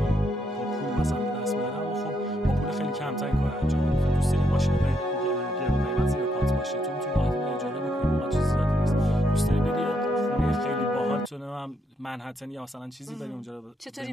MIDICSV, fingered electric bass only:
0, 0, Header, 1, 2, 480
1, 0, Start_track
1, 0, Tempo, 588235
1, 78, Time_signature, 4, 2, 24, 8
1, 9185, End_track
2, 0, Start_track
2, 0, Title_t, "Fingered electric bass"
2, 0, Program_c, 0, 33
2, 76, Note_on_c, 0, 32, 93
2, 182, Note_off_c, 0, 32, 0
2, 798, Note_on_c, 0, 39, 82
2, 903, Note_off_c, 0, 39, 0
2, 1997, Note_on_c, 0, 30, 92
2, 2103, Note_off_c, 0, 30, 0
2, 2716, Note_on_c, 0, 37, 85
2, 2822, Note_off_c, 0, 37, 0
2, 2955, Note_on_c, 0, 39, 73
2, 3196, Note_on_c, 0, 30, 91
2, 3208, Note_off_c, 0, 39, 0
2, 3893, Note_off_c, 0, 30, 0
2, 3919, Note_on_c, 0, 30, 89
2, 4024, Note_off_c, 0, 30, 0
2, 4639, Note_on_c, 0, 37, 84
2, 4744, Note_off_c, 0, 37, 0
2, 4878, Note_on_c, 0, 37, 87
2, 4984, Note_off_c, 0, 37, 0
2, 5237, Note_on_c, 0, 37, 81
2, 5343, Note_off_c, 0, 37, 0
2, 5838, Note_on_c, 0, 32, 93
2, 5944, Note_off_c, 0, 32, 0
2, 6556, Note_on_c, 0, 39, 83
2, 6662, Note_off_c, 0, 39, 0
2, 6795, Note_on_c, 0, 30, 75
2, 7038, Note_off_c, 0, 30, 0
2, 7038, Note_on_c, 0, 32, 91
2, 7735, Note_off_c, 0, 32, 0
2, 7755, Note_on_c, 0, 32, 92
2, 7862, Note_off_c, 0, 32, 0
2, 8475, Note_on_c, 0, 39, 84
2, 8582, Note_off_c, 0, 39, 0
2, 9185, End_track
0, 0, End_of_file